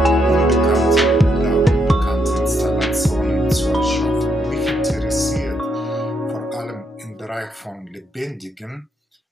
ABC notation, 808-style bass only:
X:1
M:4/4
L:1/8
Q:1/4=130
K:B
V:1 name="808-style bass" clef=bass
C,,4- C,, F,,,2 F,,, | B,,,4- B,,, B,,,2 B,,,- | B,,,4- B,,, B,,,2 B,,, | z8 |
z8 |]